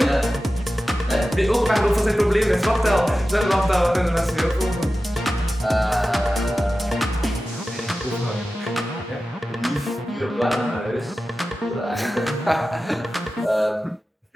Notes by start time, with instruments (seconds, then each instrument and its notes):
0.01 acid bass D#3, kick, clap, closed hi-hat, ride, shaker
0.12 sub bass A#1, acid bass C#3, closed hi-hat
0.23 sub bass A#1, acid bass A#2, synth stab F3 A#3 A#4, open hi-hat, shaker
0.34 acid bass C#3, cross-stick, closed hi-hat, shaker
0.45 acid bass A#2, kick, closed hi-hat, ride, shaker
0.56 sub bass A#1, acid bass A#3, closed hi-hat, shaker
0.67 sub bass A#1, acid bass A#2, cross-stick, open hi-hat, shaker
0.78 acid bass A#2, cross-stick, closed hi-hat, shaker
0.89 acid bass F3, kick, clap, closed hi-hat, ride, shaker
1.00 acid bass A#1, sub bass A#1, cross-stick, closed hi-hat
1.10 sub bass A#1, synth stab F3 A#3 A#4, acid bass A#3, open hi-hat, shaker
1.22 acid bass B2, closed hi-hat, shaker
1.32 acid bass G#3, kick, closed hi-hat, ride, shaker
1.44 sub bass A#1, acid bass G#2, closed hi-hat
1.54 sub bass A#1, acid bass G#3, open hi-hat, shaker
1.66 acid bass A#2, synth stab F3 A#3 A#4, cross-stick, closed hi-hat, shaker
1.76 acid bass A#2, kick, clap, closed hi-hat, ride, shaker
1.88 sub bass A#1, acid bass F3, closed hi-hat
1.98 acid bass A#1, sub bass A#1, open hi-hat, shaker
2.10 acid bass A#2, closed hi-hat, shaker
2.20 acid bass A#2, kick, closed hi-hat, ride, shaker
2.31 sub bass A#1, acid bass A#3, closed hi-hat, shaker
2.42 sub bass A#1, acid bass A#2, cross-stick, open hi-hat, shaker
2.53 acid bass A#2, cross-stick, closed hi-hat, shaker
2.64 acid bass F3, kick, clap, closed hi-hat, ride, shaker
2.75 acid bass A#1, sub bass A#1, cross-stick, closed hi-hat
2.86 sub bass A#1, synth stab F3 A#3 A#4, acid bass A#3, open hi-hat, shaker
2.97 acid bass B2, closed hi-hat, shaker
3.08 acid bass G#3, kick, closed hi-hat, ride, shaker
3.19 sub bass A#1, acid bass G#2, closed hi-hat
3.29 sub bass A#1, acid bass G#3, open hi-hat, shaker
3.41 acid bass A#2, synth stab F3 A#3 A#4, cross-stick, closed hi-hat, shaker
3.51 acid bass A#2, kick, clap, closed hi-hat, ride, shaker
3.63 sub bass A#1, acid bass F3, closed hi-hat
3.73 sub bass A#1, acid bass A#1, open hi-hat, shaker
3.85 acid bass A#2, closed hi-hat, shaker
3.95 acid bass A#2, kick, closed hi-hat, ride, shaker
4.07 sub bass A#1, acid bass A#3, closed hi-hat, shaker
4.17 sub bass A#1, acid bass A#2, cross-stick, open hi-hat, shaker
4.29 acid bass A#2, cross-stick, closed hi-hat, shaker
4.39 acid bass F3, kick, clap, closed hi-hat, ride, shaker
4.51 acid bass A#1, sub bass A#1, cross-stick, closed hi-hat
4.61 sub bass A#1, synth stab F3 A#3 A#4, acid bass A#3, open hi-hat, shaker
4.72 acid bass B2, closed hi-hat, shaker
4.83 acid bass G#3, kick, closed hi-hat, ride, shaker
4.94 sub bass A#1, acid bass G#2, closed hi-hat
5.05 sub bass A#1, acid bass G#3, open hi-hat, shaker
5.16 acid bass A#2, synth stab F3 A#3 A#4, cross-stick, closed hi-hat, shaker
5.27 acid bass A#2, kick, clap, closed hi-hat, ride, shaker
5.38 sub bass A#1, acid bass F3, closed hi-hat
5.48 acid bass A#1, sub bass A#1, open hi-hat, shaker
5.60 acid bass A#2, closed hi-hat, shaker
5.70 acid bass A#2, kick, closed hi-hat, ride, shaker
5.82 sub bass A#1, acid bass A#3, closed hi-hat, shaker
5.92 sub bass A#1, acid bass A#2, cross-stick, open hi-hat, shaker
6.04 acid bass A#2, cross-stick, closed hi-hat, shaker
6.14 acid bass F3, kick, clap, closed hi-hat, ride, shaker
6.26 acid bass A#1, sub bass A#1, cross-stick, closed hi-hat, shaker
6.36 sub bass A#1, synth stab F3 A#3 A#4, acid bass A#3, open hi-hat, shaker
6.48 acid bass B2, closed hi-hat, shaker
6.58 acid bass G#3, kick, closed hi-hat, ride, shaker
6.69 sub bass A#1, acid bass G#2, closed hi-hat
6.80 sub bass A#1, acid bass G#3, open hi-hat, shaker
6.91 acid bass A#2, synth stab F3 A#3 A#4, cross-stick, closed hi-hat, shaker
7.02 acid bass A#2, kick, clap, closed hi-hat, ride, shaker
7.13 sub bass A#1, acid bass F3, closed hi-hat, shaker
7.24 sub bass A#1, acid bass A#1, snare, open hi-hat, shaker
7.35 acid bass A#2, closed hi-hat, shaker
7.45 acid bass A#2, downlifter
7.57 acid bass A#3
7.67 acid bass A#2, cross-stick
7.79 acid bass A#2, cross-stick
7.89 acid bass F3, clap
8.01 acid bass A#1, cross-stick
8.11 synth stab F3 A#3 A#4, acid bass A#3
8.23 acid bass B2
8.33 acid bass G#3
8.45 acid bass G#2
8.55 acid bass G#3
8.66 acid bass A#2, synth stab F3 A#3 A#4, cross-stick
8.77 acid bass A#2, clap
8.88 acid bass F3
8.99 acid bass A#1
9.10 acid bass A#2
9.21 acid bass A#2
9.32 acid bass A#3
9.43 acid bass A#2, cross-stick
9.54 acid bass A#2, cross-stick
9.64 acid bass F3, clap
9.76 acid bass A#1, cross-stick
9.86 synth stab F3 A#3 A#4, acid bass A#3
9.98 acid bass B2
10.08 acid bass G#3
10.20 acid bass G#2
10.30 acid bass G#3
10.42 acid bass A#2, synth stab F3 A#3 A#4, cross-stick
10.52 acid bass A#2, clap
10.64 acid bass F3
10.74 acid bass A#1
10.85 acid bass A#2
10.96 acid bass A#2
11.07 acid bass A#3
11.18 acid bass A#2, cross-stick
11.29 acid bass A#2, cross-stick
11.40 acid bass F3, clap
11.51 acid bass A#1, cross-stick
11.62 synth stab F3 A#3 A#4, acid bass A#3
11.73 acid bass B2
11.83 acid bass G#3
11.95 acid bass G#2
12.05 acid bass G#3
12.17 acid bass A#2, synth stab F3 A#3 A#4, cross-stick
12.27 acid bass A#2, clap
12.39 acid bass F3
12.49 acid bass A#1
12.61 acid bass A#2
12.71 acid bass A#2
12.83 acid bass A#3
12.93 acid bass A#2, cross-stick
13.04 acid bass A#2, cross-stick
13.15 acid bass F3, clap
13.26 acid bass A#1, cross-stick
13.37 synth stab F3 A#3 A#4, acid bass A#3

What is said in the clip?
Ja. Hè? Wie ook weggeloopt van zijn problemen is. Wacht al. Zeg wacht al, waar kunnen mensen jou volgen? Ehm, Nee, overgang. lief niet op weg naar mijn huis. Ik zou dat echt zijn. Ehm,